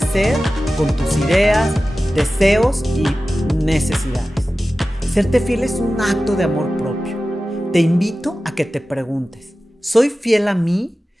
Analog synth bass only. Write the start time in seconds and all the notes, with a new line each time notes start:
0.24 D#2
0.67 D#2
1.00 D#2
1.11 D#2
1.54 D#2
1.98 F1
2.41 F1
2.74 F1
2.85 F1
3.28 F1
3.71 F1
4.15 F1
4.47 F1
4.58 F1
5.02 F1
5.24 F1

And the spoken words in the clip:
ser, con tus ideas, deseos y necesidades. Serte fiel es un acto de amor propio. Te invito a que te preguntes, ¿soy fiel a mí?